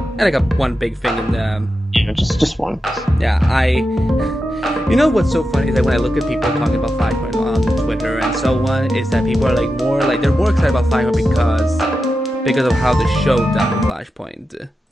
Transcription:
Already playing: A#3 A#4
0.06 F1
0.23 G1
0.39 G1, kick
0.51 G1, kick, cross-stick
0.96 F1
1.06 clap
1.12 G1
1.18 cross-stick
1.29 G2, kick
1.96 D1, kick
2.18 D1, kick
2.30 kick, cross-stick
2.85 clap
2.97 cross-stick
3.08 D2, kick
3.42 D2, kick, clap
3.75 A3 A4
3.97 D#1, kick
4.09 C4 C5, kick
4.20 D4 D5
4.42 D#4 D#5
4.64 D4 D5, clap
4.76 cross-stick
4.87 D#1 C4 C5, kick
5.21 D#1, kick
5.31 A#3 A#4
5.54 G1 A3 A4, kick, closed hi-hat
5.76 G1, kick, closed hi-hat
5.84 closed hi-hat
5.88 G1 C4 C5, kick, cross-stick, closed hi-hat
5.98 D4 D5, closed hi-hat
6.21 D#4 D#5, closed hi-hat
6.44 D3 D4 D5, clap, closed hi-hat
6.55 cross-stick
6.66 G1 C4 C5, kick, closed hi-hat
6.88 closed hi-hat
7.00 G1, kick, clap
7.10 A#3 A#4, closed hi-hat
7.23 F1
7.33 A3 A4, closed hi-hat
7.39 G1
7.55 G1, kick, closed hi-hat
7.63 closed hi-hat
7.67 G1 C4 C5, kick, cross-stick, closed hi-hat
7.77 D4 D5, closed hi-hat
8.00 D#4 D#5, closed hi-hat
8.12 F1
8.23 D4 D5, clap, closed hi-hat
8.29 G1
8.34 cross-stick
8.45 G2 C4 C5, kick, closed hi-hat
8.67 closed hi-hat
8.90 A#3 A#4, closed hi-hat
9.12 D1 A3 A4, kick, closed hi-hat
9.35 D1, kick, closed hi-hat
9.42 closed hi-hat
9.46 D1 C4 C5, kick, cross-stick, closed hi-hat
9.57 D4 D5, closed hi-hat
9.79 D#4 D#5, closed hi-hat
10.01 D4 D5, clap, closed hi-hat
10.14 cross-stick
10.24 D2 C4 C5, kick, closed hi-hat
10.46 closed hi-hat
10.58 D2, kick, clap
10.69 A#3 A#4, closed hi-hat
10.91 A3 A4, closed hi-hat, swell
11.14 D#1, kick, open hi-hat
11.25 D#2 C4 C5, kick
11.36 D4 D5, closed hi-hat
11.58 D#4 D#5, closed hi-hat
11.81 D4 D5, clap, closed hi-hat
11.93 cross-stick
12.03 C4 C5, closed hi-hat
12.26 closed hi-hat
12.48 A#3 A#4, closed hi-hat
12.54 closed hi-hat
12.60 closed hi-hat
12.65 closed hi-hat
12.70 G1 G2 A#2 G3 A4 A5, kick, closed hi-hat, crash
12.93 G1 D3 C6, kick, closed hi-hat
13.00 closed hi-hat
13.05 G1 C5 C6, kick, cross-stick, closed hi-hat
13.15 G3 D5 D6, closed hi-hat
13.37 A3 D#5 D#6, closed hi-hat
13.60 D3 A#3 D5 D6, clap, closed hi-hat
13.72 cross-stick
13.82 G1 A3 C5 C6, kick, closed hi-hat

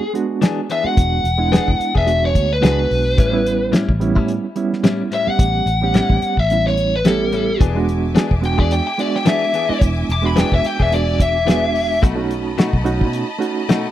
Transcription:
Already playing: G#4
0.13 G#3 B3 D4 F#4, closed hi-hat
0.42 E3 B3 D4 G#4, snare, closed hi-hat
0.70 E3 B3 D4 G#4 E5, closed hi-hat
0.84 G#3 B3 D4 F#4 F#5, muted fingered electric bass stroke
0.97 E1, kick, closed hi-hat
1.24 E1, closed hi-hat
1.38 G#3 B3 D4 E4
1.52 E3 B3 D4 G#4, snare, closed hi-hat
1.68 E1, kick
1.80 muted fingered electric bass stroke, closed hi-hat
1.95 E1 B3 D4 G#4 E5, kick
2.05 G#3 B3 D4 F#4, closed hi-hat
2.25 C#5
2.35 D2, kick, closed hi-hat
2.53 B4
2.61 C#2 E3 G#3 B3 D4 F#4 G#4 B4, snare, closed hi-hat
2.91 B1, open hi-hat
3.18 A1 A2 G3 C#4 E4, kick, closed hi-hat
3.31 G3 B3 C#4 E4
3.46 closed hi-hat
3.72 A2 G3 C#4 E4, snare, closed hi-hat
3.88 A1, kick
4.00 G3 B3 C#4 E4, closed hi-hat
4.15 A2 G3 C#4 E4, kick
4.28 closed hi-hat
4.55 G3 B3 C#4 E4, closed hi-hat
4.73 snare
4.84 A2 G3 C#4 E4, snare, closed hi-hat
5.11 A2 G3 C#4 E4 E5, closed hi-hat
5.27 G3 B3 C#4 G4 F#5, muted fingered electric bass stroke
5.39 A1, kick, closed hi-hat
5.66 A1, closed hi-hat
5.82 G3 B3 C#4 G4
5.94 A2 G3 C#4 E4, snare, closed hi-hat
6.10 A1, kick
6.22 closed hi-hat
6.37 A1 E5, kick
6.50 G3 B3 C#4 E4, closed hi-hat
6.67 C#5, snare
6.77 closed hi-hat
6.96 B4
7.05 A2 G3 B3 C#4 E4 G4 A4, snare, closed hi-hat
7.32 A2 G3 C#4 E4, closed hi-hat
7.60 E1 E3 B3 D4 G#4 E5 G#5 D6, kick, closed hi-hat
7.75 G#3 B3 D4 F#4
7.89 closed hi-hat
8.15 E3 B3 D4 G#4, snare, closed hi-hat
8.31 E1, kick
8.42 G#3 B3 D4 F#4 G5, closed hi-hat
8.58 E2 B3 D4 G#4 D5, kick
8.71 G5, closed hi-hat
8.87 G5
8.98 G#3 B3 D4 F#4 D5, closed hi-hat
9.15 G5, snare
9.25 E3 B3 D4 G#4 E5, snare, closed hi-hat
9.53 E3 B3 D4 G#4, closed hi-hat
9.69 G#3 B3 D4 E4, muted fingered electric bass stroke
9.81 E1, kick, closed hi-hat
10.09 E1 D6, closed hi-hat
10.22 G#3 B3 D4 F#4
10.26 B5
10.36 E3 B3 D4 G#4 G5, snare, closed hi-hat
10.52 E1 E5, kick
10.64 G5, muted fingered electric bass stroke, closed hi-hat
10.79 E1 B3 D4 G#4 E5, kick
10.91 G#3 B3 D4 F#4 D5, closed hi-hat
11.20 E5, kick, closed hi-hat
11.45 E3 G#3 B3 D4 F#4 G#4, closed hi-hat
11.49 snare
11.75 open hi-hat
12.02 B1 B2 A3 D#4 F#4 D#5 A5 B5, kick, closed hi-hat
12.16 A3 C#4 D#4 F#4
12.31 closed hi-hat
12.58 B2 A3 D#4 F#4, snare, closed hi-hat
12.73 B1, kick
12.84 A3 C#4 D#4 F#4, closed hi-hat
13.01 B2, kick
13.13 closed hi-hat
13.38 A3 C#4 D#4 F#4, closed hi-hat
13.69 B2 A3 D#4 F#4, snare, closed hi-hat

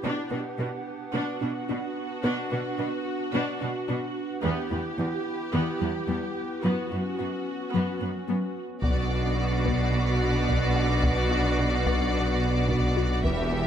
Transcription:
Already playing: G4
0.03 B2 B3 D4 B4 F#5
0.31 B2 D4 B4
0.58 B2 D4 B4
1.13 B2 B3 D4 F#4
1.41 B2 D4
1.69 B2 D4
2.23 B2 B3 D4
2.50 B2 D4 B4
2.78 B2 D4 B4
3.34 B2 B3 D4
3.61 B2 D4
3.89 B2 D4
4.43 E2 E3 B3 E4 G4 B4
4.71 E2 B3 E4
4.99 E2 B3 E4
5.54 E2 E3 B3
5.81 E2 G3 B3
6.08 E2 G3 B3
6.62 F#2 F#3 B3 C#4 F#4
6.91 F#2 B3 F#4
7.19 F#2 B3 F#4
7.74 F#2 F#3 B3
8.01 F#2 B3
8.28 F#2 B3
8.82 B1 B2 B3 D4 F#4 B4 D5, taiko
9.11 F#4
9.39 D4
9.65 B3, taiko
10.49 B3, taiko
10.76 F#4
11.03 B3, taiko
11.31 F#4
11.59 D4
11.86 B3, taiko
12.69 B3, taiko
12.97 F#4
13.23 E1 E2 E3 B3 E4 G4 B4 E5, taiko
13.53 B3

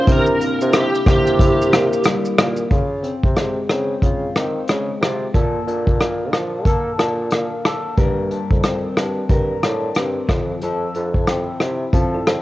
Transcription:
Already playing: C#4 C5
0.05 C3 D4 E4 G4, kick, closed hi-hat, shaker
0.10 A#4
0.26 shaker
0.40 A#3, closed hi-hat, shaker
0.61 C3, shaker
0.72 E4 G4, cross-stick, closed hi-hat, shaker
0.95 shaker
1.06 C3 A#3 G4, kick, cross-stick, closed hi-hat, shaker
1.27 shaker
1.38 E4, kick, closed hi-hat, shaker
1.61 shaker
1.72 A#3, cross-stick, closed hi-hat, shaker
1.93 shaker
2.04 G3, cross-stick, closed hi-hat, shaker
2.25 shaker
2.38 A#2 A#3, cross-stick, closed hi-hat, shaker
2.57 shaker
2.71 C#3 F4, kick, closed hi-hat
3.03 C4, closed hi-hat
3.24 C3, kick
3.36 G#3, cross-stick, closed hi-hat
3.70 C#3 C4, cross-stick, closed hi-hat
4.02 C#3 F4, kick, closed hi-hat
4.36 D#3 C4, cross-stick, closed hi-hat
4.68 C#3 G#3, cross-stick, closed hi-hat
5.01 C3 F4, cross-stick, closed hi-hat
5.34 A#2 A4, kick, closed hi-hat
5.67 A#2 D4, closed hi-hat
5.87 kick
6.00 A#3, cross-stick, closed hi-hat
6.33 F3 D4, cross-stick, closed hi-hat
6.65 A#3 A4, kick, closed hi-hat
6.98 A#2 D4, cross-stick, closed hi-hat
7.31 A#3, cross-stick, closed hi-hat
7.65 A4, cross-stick, closed hi-hat
7.97 G2 A#4, kick, closed hi-hat
8.31 D4, closed hi-hat
8.51 F2, kick
8.64 C4, cross-stick, closed hi-hat
8.97 G2 D4, cross-stick, closed hi-hat
9.29 G2 A#4, kick, closed hi-hat
9.63 A2 D4, cross-stick, closed hi-hat
9.95 G2 C4, cross-stick, closed hi-hat
10.29 F2 F3, kick, cross-stick, closed hi-hat
10.61 F2 F3 A4, closed hi-hat
10.94 F2 D4, closed hi-hat
11.14 E4, kick
11.27 C4, cross-stick, closed hi-hat
11.60 C3 E4, cross-stick, closed hi-hat
11.93 F3 C4 F4 A4, kick, closed hi-hat
12.14 E4 A4
12.27 F2 F4 C5, cross-stick, closed hi-hat

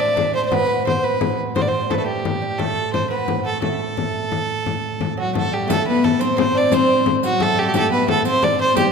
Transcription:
Already playing: A2
0.00 D4 D5
0.16 D4, frame drum
0.34 C4 C5, frame drum
0.45 C5
0.51 B3 B4, frame drum
0.67 B3, frame drum
0.85 C4 C5, frame drum
1.03 B3 B4, frame drum
1.21 frame drum
1.55 A2 C4 C5, frame drum
1.62 D5
1.67 C4 C5
1.90 A3 A4 B4, frame drum
1.98 A3 A4
2.06 G3 G4, frame drum
2.25 frame drum
2.42 G3, frame drum
2.58 A3 A4, frame drum
2.93 C4 C5, frame drum
3.10 B3 B4, frame drum
3.28 frame drum
3.45 A3 A4, frame drum
3.62 A3 A4, frame drum
3.97 frame drum
4.15 frame drum
4.32 frame drum
4.50 frame drum
4.66 frame drum
5.01 frame drum
5.17 F#3 F#4
5.33 A3 A4, frame drum
5.52 G3 G4
5.66 A2 A3 B3, frame drum
5.70 A3 A4, riq
5.87 B3 B4
6.03 A3 A4, frame drum
6.19 C4 C5, riq
6.37 C4 C5, frame drum
6.44 B3
6.51 C4 D4
6.57 D5
6.72 C4 C5, riq, frame drum
6.93 G3
7.06 frame drum
7.23 F#3 F#4, riq
7.40 A3 A4, frame drum
7.56 G3 G4
7.61 G3 A4
7.68 G4
7.73 A3 A4, riq, frame drum
7.90 B3 B4
8.06 A3 A4, frame drum
8.25 C4 C5, riq
8.42 D4 D5, frame drum
8.59 C4 C5
8.76 G3 G4, riq, frame drum

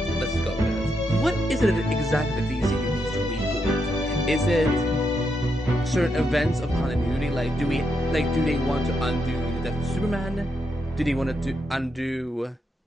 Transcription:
Already playing: E1 G3 B3 E4 G4 D5 E5 D6, sub drop
0.08 E1 E2 B3 E4 G4, taiko mid
0.33 E1 E2 B3 E4 G4
0.58 A1 A2 A3 E4 A4 C#5 C#6, taiko
0.84 A2, taiko mid
1.09 A1 A2 A3 C#4 E4
1.35 A1 A2 A3 C#4 E4
1.59 A1 A2 A3 E4 A4 A5, taiko
1.86 A1 A2 A3 C#4 E4
2.11 A1 A2 A3 E4 A4, taiko mid
2.36 A1 A2 A3 E4 A4
2.61 G1 G2 G3 B3 D4 G4 B4 B5, taiko
2.88 G2, taiko mid
3.13 G1 G2 B3 G4
3.38 G1 G2 B3 G4 E5 E6
3.64 G1 G2 G3 B3 G4 D5 D6, taiko
3.89 G1 G2 B3 G4
4.14 G1 G2 B3 G4, taiko mid
4.40 G1 G2 B3 G4
4.65 B1 B2 B3 D4 F#4 B4 B5, taiko
4.91 B2, taiko mid
5.16 B1 B2 D4 F#4
5.42 B1 B2 D4 F#4
5.67 B1 B2 B3 D4 F#4 F#5, taiko
5.92 B1 B2 D4 F#4, taiko high
6.18 B1 B2 D4 F#4 B4, taiko high
6.43 B1 B2 D4 F#4 B4, taiko low
6.69 E1 E2 B3 E4 G4 B4 G5, taiko, impact
6.94 E1 E2 B3 E4 G4 G5, taiko

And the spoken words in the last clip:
let's just go with it. What is it exactly that DCU needs to reboot? Is it certain events of continuity? Like, do we like do they want to undo the death of Superman? Do they want to do undo